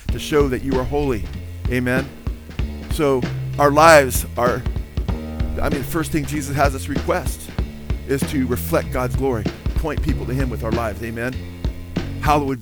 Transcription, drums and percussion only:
0.09 kick loud
0.09 ride medium
0.31 snare soft
0.40 kick medium
0.40 ride soft
0.72 snare medium
0.72 hi-hat pedal soft
0.72 ride medium
1.03 ride medium
1.24 snare soft
1.33 ride medium
1.65 kick medium
1.65 ride soft
1.96 snare loud
1.96 hi-hat pedal soft
1.96 ride medium
2.27 kick medium
2.27 ride soft
2.49 snare soft
2.59 kick loud
2.59 ride medium
2.81 snare soft
2.91 kick medium
2.91 ride medium
3.22 snare medium
3.22 hi-hat pedal medium
3.22 ride medium
3.53 ride medium
3.83 ride medium
4.15 kick medium
4.15 ride soft
4.36 ride soft
4.46 snare loud
4.46 hi-hat pedal soft
4.46 ride medium
4.66 kick medium
4.76 kick medium
4.76 ride soft
4.97 kick medium
5.08 kick loud
5.08 ride medium
5.40 kick medium
5.40 ride medium
5.71 snare loud
5.71 hi-hat pedal medium
5.71 ride medium
6.02 ride medium
6.23 snare soft
6.23 ride soft
6.32 ride medium
6.65 kick medium
6.65 ride soft
6.86 ride soft
6.95 snare loud
6.95 hi-hat pedal medium
6.95 ride medium
7.26 kick medium
7.26 ride soft
7.48 snare soft
7.48 ride soft
7.58 kick loud
7.58 ride medium
7.90 kick medium
7.90 ride medium
8.10 ride soft
8.21 snare loud
8.21 hi-hat pedal medium
8.21 ride medium
8.52 ride medium
8.73 snare soft
8.73 ride soft
8.82 ride medium
9.14 kick medium
9.14 ride soft
9.45 snare loud
9.45 hi-hat pedal soft
9.45 ride medium
9.66 kick medium
9.66 snare soft
9.76 kick medium
9.76 ride soft
9.97 kick medium
10.09 kick loud
10.09 ride medium
10.40 kick medium
10.40 ride medium
10.60 ride soft
10.72 snare loud
10.72 hi-hat pedal medium
10.72 ride medium
11.03 ride medium
11.32 ride medium
11.65 kick medium
11.65 ride soft
11.96 snare loud
11.96 hi-hat pedal medium
11.96 ride medium
12.26 kick medium
12.26 ride soft

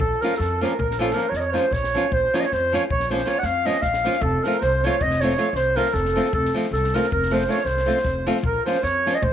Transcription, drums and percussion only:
0.00 kick medium
0.23 snare soft
0.33 snare soft
0.41 snare soft
0.64 snare soft
0.80 kick medium
0.91 snare soft
1.01 snare soft
1.10 snare soft
1.18 snare soft
1.34 snare soft
1.56 snare soft
1.72 kick medium
1.72 snare soft
1.84 snare soft
1.95 snare soft
2.12 kick medium
2.34 snare soft
2.43 snare soft
2.52 snare soft
2.73 snare soft
2.90 kick medium
3.00 snare soft
3.10 snare soft
3.18 snare soft
3.26 snare soft
3.43 snare soft
3.65 snare soft
3.73 snare soft
3.82 kick soft
3.82 snare soft
3.94 snare soft
4.04 snare soft
4.13 snare soft
4.22 kick medium
4.44 snare soft
4.51 snare soft
4.61 snare soft
4.83 snare soft
5.01 kick medium
5.11 snare soft
5.20 snare soft
5.30 snare soft
5.38 snare soft
5.55 snare soft
5.77 snare soft
5.85 snare soft
5.94 kick medium
5.94 snare soft
6.05 snare soft
6.17 snare soft
6.26 snare soft
6.33 kick medium
6.45 snare soft
6.55 snare soft
6.63 snare soft
6.73 snare soft
6.84 snare soft
6.96 snare soft
7.04 snare soft
7.12 kick medium
7.23 snare soft
7.33 snare soft
7.41 snare soft
7.51 snare soft
7.58 snare soft
7.66 snare soft
7.77 snare soft
7.88 snare soft
7.97 snare soft
8.05 kick medium
8.05 snare soft
8.28 snare soft
8.37 snare soft
8.44 kick medium
8.67 snare soft
8.75 snare soft
8.83 snare soft
9.07 snare soft
9.23 kick medium

